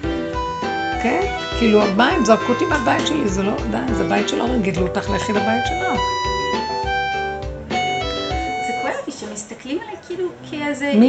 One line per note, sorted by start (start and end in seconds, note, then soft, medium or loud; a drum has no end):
0.03 0.28 E2 loud
0.03 0.88 E3 medium
0.03 0.27 G3 loud
0.03 0.50 E4 medium
0.03 0.27 G4 loud
0.03 0.50 G4 medium
0.03 0.50 B4 medium
0.03 0.10 C5 medium
0.03 kick loud
0.03 crash medium
0.10 0.53 D5 loud
0.32 0.56 B3 medium
0.32 0.56 B4 medium
0.32 0.66 B4 medium
0.32 kick medium
0.32 closed hi-hat medium
0.48 0.60 E2 medium
0.62 0.87 F#2 medium
0.62 1.19 A3 loud
0.62 0.98 E4 medium
0.62 0.97 G4 medium
0.62 1.19 A4 loud
0.62 0.98 B4 medium
0.62 0.98 D5 medium
0.62 0.96 G5 medium
0.62 snare medium
0.62 closed hi-hat medium
0.77 snare soft
0.91 1.16 E2 loud
0.91 1.40 F#5 loud
0.91 kick medium
0.91 closed hi-hat medium
1.07 1.42 E4 medium
1.07 1.42 G4 medium
1.07 1.42 B4 medium
1.07 1.42 D5 medium
1.07 closed hi-hat medium
1.22 1.46 E3 medium
1.22 1.78 B3 loud
1.22 1.78 B4 loud
1.22 kick medium
1.22 closed hi-hat loud
1.38 1.82 E5 medium
1.51 1.99 B1 medium
1.51 1.86 E4 medium
1.51 1.86 G4 medium
1.51 1.86 B4 medium
1.51 1.86 D5 medium
1.51 kick medium
1.51 closed hi-hat medium
1.66 closed hi-hat soft
1.81 1.89 D5 loud
1.81 snare loud
1.81 closed hi-hat medium
1.96 2.31 E4 medium
1.96 2.31 G4 medium
1.96 2.31 B4 medium
1.96 2.13 B4 medium
1.96 2.31 D5 medium
2.10 2.35 G#1 medium
2.10 3.29 C5 medium
2.10 kick medium
2.10 closed hi-hat medium
2.39 2.64 A1 loud
2.39 3.25 A2 medium
2.39 2.64 G3 loud
2.39 2.87 E4 medium
2.39 2.87 G4 medium
2.39 2.64 G4 loud
2.39 2.87 A4 medium
2.39 2.87 C5 medium
2.39 closed hi-hat medium
2.70 2.95 B3 medium
2.70 2.95 B4 medium
2.70 kick medium
2.70 closed hi-hat medium
2.84 2.97 A1 loud
2.98 3.23 D2 medium
2.98 3.56 A3 medium
2.98 3.34 E4 medium
2.98 3.34 G4 medium
2.98 3.34 A4 medium
2.98 3.56 A4 loud
2.98 3.34 C5 medium
2.98 snare loud
2.98 closed hi-hat medium
3.13 snare soft
3.28 3.53 C2 medium
3.28 kick medium
3.28 closed hi-hat medium
3.43 3.79 E4 medium
3.43 3.78 G4 medium
3.43 3.78 A4 medium
3.43 3.78 D5 loud
3.43 snare soft
3.58 3.82 B1 medium
3.58 3.83 G3 medium
3.58 3.83 G4 medium
3.58 kick medium
3.58 closed hi-hat loud
3.88 4.12 A1 medium
3.88 4.13 E3 loud
3.88 4.23 E4 medium
3.88 4.13 E4 loud
3.88 4.23 G4 medium
3.88 4.23 A4 medium
3.88 4.23 C5 loud
3.88 kick loud
3.88 closed hi-hat medium
4.02 closed hi-hat soft
4.17 4.60 G3 loud
4.17 4.60 G4 loud
4.17 snare loud
4.17 closed hi-hat medium
4.32 4.67 E4 medium
4.32 4.67 G4 medium
4.32 4.67 A4 medium
4.32 4.67 D5 loud
4.32 muted fingered electric bass stroke soft
4.46 4.71 B1 medium
4.46 kick medium
4.46 open hi-hat medium
4.76 5.00 G1 loud
4.76 5.61 G2 medium
4.76 5.23 F#4 medium
4.76 5.23 G4 medium
4.76 5.23 B4 medium
4.76 5.23 D5 loud
4.76 kick loud
4.76 closed hi-hat medium
5.06 5.39 B4 medium
5.06 kick medium
5.06 closed hi-hat medium
5.21 5.33 G1 loud
5.35 5.60 A1 loud
5.35 5.71 F#4 medium
5.35 5.71 G4 medium
5.35 5.71 B4 medium
5.35 5.71 D5 medium
5.35 5.70 G5 medium
5.35 snare medium
5.35 closed hi-hat medium
5.64 5.89 G1 loud
5.64 5.96 F#5 loud
5.64 kick medium
5.64 closed hi-hat medium
5.80 6.15 F#4 medium
5.80 6.15 G4 medium
5.80 6.15 B4 medium
5.80 6.15 D5 medium
5.80 snare soft
5.95 6.19 G2 medium
5.95 6.57 B5 loud
5.95 kick medium
5.95 closed hi-hat loud
6.10 6.38 F#4 medium
6.10 6.38 D5 medium
6.24 6.72 D2 medium
6.24 6.60 F#4 medium
6.24 6.60 G4 medium
6.24 6.60 B4 medium
6.24 6.60 D5 medium
6.24 kick medium
6.24 closed hi-hat medium
6.39 6.54 D4 medium
6.39 6.53 B4 medium
6.39 closed hi-hat medium
6.53 6.68 A4 medium
6.53 6.84 A5 loud
6.53 snare loud
6.53 closed hi-hat medium
6.69 7.12 B3 medium
6.69 7.04 G4 medium
6.69 7.11 G4 medium
6.69 7.04 B4 medium
6.69 7.04 E5 medium
6.69 7.04 F#5 medium
6.82 7.07 C#2 medium
6.82 7.40 G5 medium
6.82 kick medium
6.82 closed hi-hat medium
7.12 7.37 D2 loud
7.12 7.98 D3 medium
7.12 7.60 G4 medium
7.12 7.60 A4 medium
7.12 7.60 C5 medium
7.12 7.60 D5 medium
7.12 closed hi-hat medium
7.42 kick medium
7.42 closed hi-hat medium
7.57 7.69 D2 loud
7.70 7.96 F#2 medium
7.70 8.07 G4 medium
7.70 8.07 A4 medium
7.70 8.07 C5 medium
7.70 8.07 D5 medium
7.70 8.03 F#5 loud
7.70 snare loud
7.70 closed hi-hat medium
7.85 8.02 B3 medium
7.85 8.01 G4 medium
7.85 snare soft
8.00 8.25 E2 loud
8.00 8.30 B4 medium
8.00 8.33 E5 loud
8.00 kick medium
8.00 closed hi-hat medium
8.04 8.31 D4 medium
8.15 8.31 G4 medium
8.15 8.31 A4 medium
8.15 8.31 C5 medium
8.15 8.31 D5 medium
8.15 snare soft
8.15 closed hi-hat medium
8.30 8.46 E4 medium
8.30 8.46 C5 medium
8.30 8.88 F#5 medium
8.30 kick loud
8.30 crash medium
8.47 8.88 C4 medium
8.47 8.88 A4 medium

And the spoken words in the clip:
כן? כאילו, מה, הם זרקו אותי מהבית שלי, זה לא, די, זה בית של ההורים, גידלו אותך, לכי לבית שלך. זה כואב לי שמסתכלים עליי כאילו כאיזה אימא לא...